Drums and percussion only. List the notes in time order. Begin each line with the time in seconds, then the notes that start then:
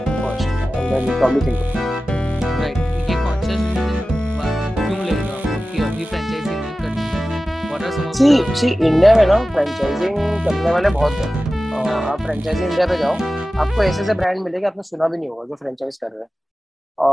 0.06 cowbell, high conga, low conga, high timbale, long guiro
0.18 low timbale
0.29 low timbale
0.40 high conga, low conga, low timbale, short guiro
0.57 short guiro
0.63 low timbale
0.74 cowbell, high conga, long guiro
0.90 high conga
1.07 high conga, short guiro
1.24 high conga, short guiro
1.41 cowbell, high conga, low conga, long guiro
1.74 high conga, low timbale, short guiro
1.92 short guiro
2.08 cowbell, high conga, low conga, long guiro
2.42 high conga, short guiro
2.59 high conga, short guiro
2.75 cowbell, high conga, low conga, long guiro
3.09 high conga, low conga, low timbale, short guiro
3.26 short guiro
3.42 cowbell, high conga, long guiro
3.59 high conga
3.76 high conga, short guiro
3.93 short guiro
4.09 cowbell, high conga, low conga, long guiro
4.43 high conga, short guiro
4.60 short guiro
4.77 high conga, high timbale, long guiro
5.10 high conga, high timbale, long guiro
5.44 high conga, high timbale, long guiro
5.78 high conga, high timbale, long guiro
6.12 high conga, long guiro
6.29 high conga
6.45 high conga, short guiro
6.62 short guiro
6.79 high conga, long guiro
6.96 high conga
7.13 high conga, short guiro
7.30 short guiro
7.46 high conga, long guiro
7.63 high conga
7.80 high conga, short guiro
7.97 low conga, short guiro
8.14 high conga, long guiro
8.31 high conga
8.47 high conga, low conga, short guiro
8.65 short guiro
8.81 high conga, long guiro
8.98 high conga
9.15 high conga, short guiro
9.32 short guiro
9.49 high conga, long guiro
9.82 high conga, short guiro
9.99 short guiro
10.16 high conga, long guiro
10.50 high conga, short guiro
10.67 high conga, short guiro
10.78 high conga
10.84 long guiro
10.89 high conga
11.00 low conga
11.12 low conga
11.18 short guiro
11.23 low conga
11.34 low conga, short guiro
11.46 low conga
11.51 high conga, long guiro
11.85 high conga, short guiro
12.02 short guiro
12.18 high conga, long guiro
12.35 high conga
12.52 high conga, short guiro
12.69 short guiro
12.86 high conga, long guiro
13.03 high conga
13.19 high conga, short guiro
13.37 short guiro
13.53 high conga, long guiro
13.87 high conga, low conga, short guiro
14.04 short guiro
14.21 high conga, long guiro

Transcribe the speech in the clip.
first, you know, and then probably think of it. Right ये conscious decision क्यों ले रहे हो आप लोग कि अभी franchise नहीं करनी है what are some of see the see India में ना फ्रेंचाइजिंग करने वाले बहुत है अ, हाँ। आप फ्रेंचाइजी इंडिया पे जाओ आपको ऐसे ऐसे ब्रांड मिलेंगे आपने सुना भी नहीं होगा जो फ्रेंचाइज कर रहे हैं